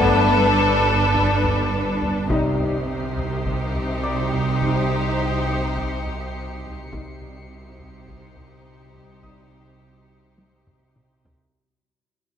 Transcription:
Already playing: G1 G2 D4 A4 B4 G6 G#6
0.00 A3 B3
1.15 taiko
1.44 taiko low
2.01 taiko low
2.30 C2 C3 G3 D#4 G4 C5 C7, taiko
2.59 taiko low
3.17 taiko low
3.46 C#7, taiko
3.75 taiko low
4.03 D5 D6
4.33 taiko low
4.62 G3 D#4, taiko
5.77 taiko
6.06 taiko low
6.63 taiko low
6.92 C2 C3 G3 D#4 G4 C5, taiko
7.21 taiko low
7.79 taiko low
8.08 taiko
8.36 taiko low
8.94 taiko low
9.23 G3 D#4 D#6, taiko
10.38 taiko high
10.67 taiko low-mid
10.96 taiko mid
11.25 taiko low

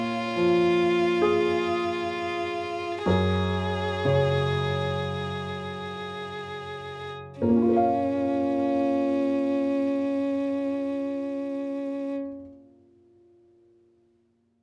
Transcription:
Already playing: A#2 F4 C#5
0.36 F3
1.22 G#4
3.06 F#2 G#4 A#4
4.05 C#3 C#5
7.41 A#2 C#4 A#4
7.48 A#3
7.56 C#4
7.62 F4
7.69 A#4
7.77 F5

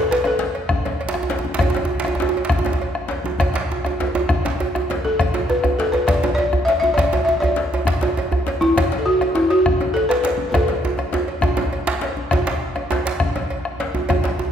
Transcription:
0.11 B4, djembe slap
0.24 A4, bombo rim, cowbell, djembe tone
0.39 djembe slap
0.55 cowbell, djembe slap
0.69 bombo rim, bombo low, djembe bass
0.85 cowbell, djembe slap, djembe tone
1.00 bombo rim, cowbell
1.09 djembe slap
1.14 bombo rim, djembe slap, djembe tone
1.23 djembe tone
1.30 cowbell, djembe slap, djembe tone
1.39 djembe tone
1.45 djembe slap, djembe tone
1.54 djembe slap
1.59 bombo rim, bombo low, cowbell, djembe tone, djembe bass
1.70 djembe tone
1.75 cowbell, djembe slap, djembe tone
1.85 djembe tone
2.00 djembe slap
2.04 bombo rim, cowbell, djembe tone
2.08 djembe tone
2.15 djembe tone
2.20 djembe slap, djembe tone
2.29 djembe tone
2.36 cowbell, djembe slap
2.45 djembe slap
2.50 bombo rim, bombo low, djembe tone, djembe bass
2.59 djembe tone
2.65 cowbell, djembe slap, djembe tone
2.73 djembe tone
2.81 bombo rim, cowbell
2.95 bombo rim, djembe slap
3.08 cowbell, djembe slap
3.24 djembe slap, djembe tone
3.39 bombo rim, bombo low, cowbell, djembe slap, djembe tone, djembe bass
3.54 djembe slap
3.55 cowbell, djembe slap
3.70 bombo rim, djembe tone
3.85 bombo rim, cowbell, djembe tone
4.00 djembe slap, djembe tone
4.15 bombo rim, cowbell, djembe tone
4.29 bombo rim, bombo low, djembe tone, djembe bass
4.45 cowbell, djembe slap, djembe tone
4.60 cowbell, djembe tone
4.75 bombo rim, djembe tone
4.90 cowbell, djembe slap, djembe tone
5.05 A4, bombo rim, djembe tone
5.20 bombo rim, bombo low, cowbell, djembe bass
5.34 cowbell, djembe slap, djembe tone
5.50 B4, djembe tone
5.64 bombo rim, cowbell, djembe tone, djembe bass
5.79 A4, djembe slap
5.92 B4, cowbell, djembe slap, djembe tone
6.07 D5, bombo rim, bombo low, djembe slap, djembe bass
6.23 cowbell, djembe slap, djembe tone
6.35 D5, bombo rim, cowbell, djembe tone
6.53 bombo rim, djembe slap, djembe bass
6.65 E5, djembe slap
6.70 cowbell
6.80 E5, djembe slap, djembe tone
6.94 D5, bombo rim, bombo low, djembe bass
6.98 cowbell, djembe slap
7.13 cowbell, djembe slap, djembe tone
7.25 E5, djembe tone
7.40 D5, bombo rim, cowbell, djembe tone, djembe bass
7.56 djembe slap
7.71 cowbell, djembe slap, djembe tone
7.85 bombo rim, bombo low, djembe slap, djembe bass
8.01 cowbell, djembe slap, djembe tone
8.17 bombo rim, cowbell, djembe tone
8.32 bombo rim, djembe slap, djembe bass
8.47 cowbell, djembe slap
8.61 E4, djembe slap, djembe tone
8.76 bombo rim, bombo low, cowbell, djembe slap, djembe bass
8.92 cowbell, djembe slap
8.99 A4
9.06 F#4
9.21 bombo rim, cowbell, djembe tone
9.35 E4, djembe slap
9.50 F#4, cowbell, djembe slap
9.66 bombo rim, bombo low, djembe bass
9.80 cowbell, djembe slap, djembe tone
9.94 A4, bombo rim, cowbell
10.09 B4, bombo rim, djembe slap
10.11 djembe slap
10.24 cowbell, djembe slap
10.38 djembe slap, djembe tone
10.49 B4, djembe slap, djembe bass
10.54 A4, bombo rim, bombo low, cowbell, djembe tone
10.68 cowbell, djembe slap
10.85 djembe tone
10.97 bombo rim, cowbell, djembe tone
11.13 djembe slap, djembe tone
11.28 cowbell
11.41 bombo rim, bombo low, djembe tone, djembe bass
11.57 cowbell, djembe slap, djembe tone
11.73 cowbell
11.87 bombo rim, djembe slap
12.01 cowbell, djembe slap
12.17 djembe tone
12.31 bombo rim, bombo low, cowbell, djembe tone, djembe bass
12.47 cowbell, djembe slap
12.76 bombo rim, cowbell, djembe tone
12.91 djembe slap, djembe tone
13.06 cowbell, djembe slap
13.20 bombo rim, bombo low, djembe bass
13.36 cowbell, djembe slap, djembe tone
13.50 bombo rim, cowbell
13.65 bombo rim, djembe slap
13.80 cowbell, djembe slap
13.95 djembe slap, djembe tone
14.09 bombo rim, bombo low, cowbell, djembe tone, djembe bass
14.24 cowbell, djembe slap, djembe tone
14.39 djembe tone

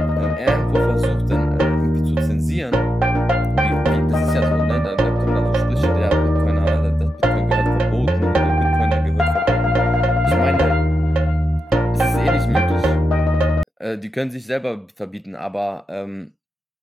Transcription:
Already playing: D#2 D#4 G4 A#4
0.01 D#5
0.09 D#5
0.17 D#5
0.23 D#5
0.30 D#5
0.47 A#1 D4 F4 A#4 D5, cowbell
0.75 D4 F4 A#4, cowbell
1.04 cowbell
1.31 D2 D4 F4 A#4
1.59 D#2 D#4 G4 A#4, cowbell
2.17 cowbell
2.72 A#1 D4 F4 A#4, cowbell
3.02 G5, cowbell
3.15 D4 F4 A#4
3.29 F5, cowbell
3.57 D2 G5, cowbell
3.71 D4 F4 A#4
3.85 D#2 D#4 G4 A#4, cowbell
4.13 D#5
4.22 D#5
4.28 D#5
4.37 D#5
4.42 D#5, cowbell
4.51 D#5
4.60 D#5
4.70 D5
4.78 D5
4.85 D5
4.92 D5
4.98 A#1 D4 F4 A#4 D5, cowbell
5.08 D5
5.16 D5
5.23 D4 D5
5.27 F4 A#4
5.32 D5
5.38 D5
5.46 D5
5.53 D5, cowbell
5.61 D5
5.69 D5
5.76 D5
5.83 F2 D4 F4 A#4 D5, cowbell
5.90 D5
5.98 D5
6.06 D5
6.11 D#2 D#4 G4 A#4 D5, cowbell
6.21 D5
6.28 D5
6.36 D5
6.43 D5
6.50 D5
6.58 D5
6.65 D5, cowbell
6.73 D5
7.23 A#1 D4 F4 A#4 F5, cowbell
7.51 A5, cowbell
7.65 D4 F4 A#4
7.80 cowbell
8.07 F2, cowbell
8.22 D4 F4 A#4
8.35 D#2 D#4 G4 A#4 G5, cowbell
8.43 G5
8.50 G5
8.58 G5
8.65 G5
8.73 G5
8.80 G5
8.91 cowbell
9.20 F5
9.28 F5
9.35 F5
9.42 F5
9.47 A#1 D4 F4 A#4 F5, cowbell
9.56 F5
9.64 F5
9.72 D4 F5, cowbell
9.76 F4 A#4 F5
9.86 F5
9.94 F5
10.00 F5, cowbell
10.09 F5
10.17 F5
10.25 F5
10.32 F2 D4 F4 A#4 F5, cowbell
10.40 F5
10.46 F5
10.54 F5
10.59 D#2 D#4 G4 A#4 F5, cowbell
10.70 F5
11.16 cowbell
11.72 A#1 D4 F4 A#4, cowbell
12.00 G5, cowbell
12.14 D4 F4 A#4
12.28 F5, cowbell
12.55 F2 G5, cowbell
12.70 D4 F4 A#4
12.84 D#2 D#4 G4 A#4, cowbell
13.11 D#5
13.19 D#5
13.27 D#5
13.34 D#5
13.41 D#5, cowbell
13.49 D#5
13.57 D#5

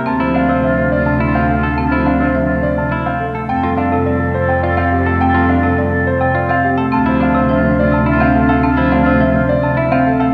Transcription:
Already playing: A#3 A#4
0.06 D2 C4 F4 A5
0.20 F3 E4 C5
0.34 C4 D4 F4 F5
0.49 C3 C5
0.63 F3 F4 E5
0.78 C5
0.92 F4 D5
1.06 C3 A5
1.20 E4
1.26 F4
1.35 C4 F5
1.49 A4
1.56 F4
1.63 A3 A4
1.77 C4 A5
1.85 F4
1.91 F3 E4 C5
2.06 C4 D4 F5
2.16 F4
2.20 C3 C5
2.35 F3 E5
2.45 F4
2.50 C5
2.63 D5
2.75 C3 F4 A5
2.92 E4
3.06 C4 F4 F5
3.20 A4
3.35 A3 A4
3.49 F2 C4 A4 G5
3.63 G3 F4 A4
3.77 C4 D4 A4 F5
3.92 C3 A4
4.06 G3 D5
4.10 A4
4.20 A4
4.34 C5
4.39 A4
4.49 C3 G5
4.63 F4 D5
4.69 A4
4.77 C4 F5
4.92 G4
4.99 A4
5.06 A3 A4
5.21 C4 G5
5.29 A4
5.34 G3 F4 A4
5.49 C4 D4 F5
5.58 A4
5.63 C3 A4
5.78 G3 D5
5.88 A4
6.07 C5
6.18 C3 A4 G5
6.35 F4 D5
6.48 C4 A4 F5
6.64 G4
6.78 A3 A4
6.92 D2 C4 F4 A5
7.06 F3 E4 C5
7.20 C4 D4 F4 F5
7.34 C3 C5
7.49 F3 F4 E5
7.65 C5
7.79 F4 D5
7.92 C3 A5
8.06 E4 E5
8.11 F4
8.20 C4 F5
8.35 A4
8.41 F4
8.49 A3 A4 F5
8.63 C4 A5
8.71 F4
8.77 F3 E4 C5
8.92 C4 D4 F5
9.02 F4
9.06 C3 C5
9.21 F3 E5
9.30 F4
9.34 C5
9.49 D5
9.60 C3 F4 A5
9.77 E4 E5
9.91 C4 F4 F5
10.07 A4
10.20 A3 A4 F5

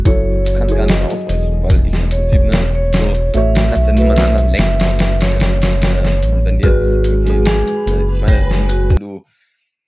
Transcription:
0.05 F#1 F#3 E4 A4 C#5, kick, closed hi-hat
0.46 closed hi-hat
0.67 F#3 E4, closed hi-hat
0.72 G#4
0.88 D#5, snare, closed hi-hat
1.10 closed hi-hat
1.29 E1, closed hi-hat
1.70 kick, closed hi-hat
1.93 snare
2.11 C#5, closed hi-hat
2.33 kick
2.52 snare, closed hi-hat
2.75 C#5
2.93 snare, closed hi-hat
3.15 closed hi-hat
3.34 A1 A3 F#4 C#5 E5, closed hi-hat
3.55 snare, closed hi-hat
3.75 B1, closed hi-hat
3.95 A3 F#4 E5, closed hi-hat
3.99 B4
4.16 snare, closed hi-hat
4.38 closed hi-hat
4.58 F#1 E5, snare, closed hi-hat
4.80 snare, closed hi-hat
4.99 snare, closed hi-hat
5.21 C#5, snare, closed hi-hat
5.40 F#1, snare, closed hi-hat
5.62 snare, closed hi-hat
5.82 snare, closed hi-hat
6.05 snare
6.23 A1, closed hi-hat
6.63 G#1 G#3 F#4 G#4 B4, kick, closed hi-hat
7.04 closed hi-hat
7.25 G#3 F#4, closed hi-hat
7.30 G#4
7.45 G#4 G#5, snare, closed hi-hat
7.67 closed hi-hat
7.86 F#1, closed hi-hat
8.28 C#5, kick, closed hi-hat
8.51 snare
8.69 F#4, closed hi-hat
8.90 kick

